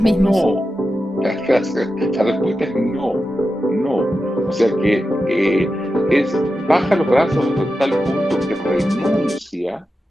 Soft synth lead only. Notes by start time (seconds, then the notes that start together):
0.05 E5
0.29 E5
0.54 E5
1.17 E5
2.16 E5
3.63 A4
3.98 C5
4.23 C5
4.47 C5
5.10 C5
6.09 C5
7.56 G4
7.92 D5
8.16 D5
8.41 D5
9.04 D5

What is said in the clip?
mismos. No. La respuesta es no, no. O sea que eh, es baja los brazos hasta tal punto que renuncia